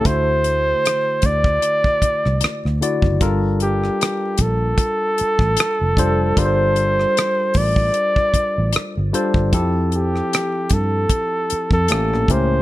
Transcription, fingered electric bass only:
X:1
M:4/4
L:1/16
Q:"Swing 16ths" 1/4=76
K:Gdor
V:1 name="Fingered electric bass" clef=bass
D,,4 z2 D,,2 z3 C,, z D,, z ^F,,, | G,,,4 z2 B,,,2 z3 A,,, z F,,, F,,,2 | G,,,4 z2 A,,,2 z3 A,,, z G,,, z G,,, | F,,4 z2 G,,2 z3 F,, A,,, B,,, ^C,,2 |]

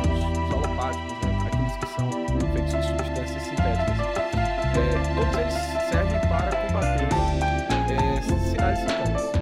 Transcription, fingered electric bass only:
X:1
M:4/4
L:1/16
Q:"Swing 16ths" 1/4=102
K:Ddor
V:1 name="Fingered electric bass" clef=bass
E,,6- E,, z G,,2 B,, z2 B,, z C,, | D,,6- D,, z F,,2 A,, z2 A,, z C,, | D,,6- D,, z E,,2 F,, z2 F,, C,,2 | D,,4 _B,,,4 F,,,2 F,,, z2 A,,, z F,,, |]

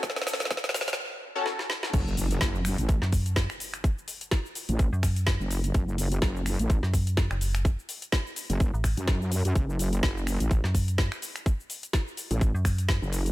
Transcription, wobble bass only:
X:1
M:4/4
L:1/16
Q:"Swing 16ths" 1/4=126
K:F#m
V:1 name="Wobble bass" clef=bass
z16 | F,,,4 F,,,3 A,,,2 z6 z | z6 z A,,,2 z4 F,,,3 | F,,,4 F,,,3 A,,,2 z6 z |
z6 z F,,,2 z2 F,,4 F,, | F,,,4 F,,,3 A,,,2 z6 z | z6 z A,,,2 z4 F,,,3 |]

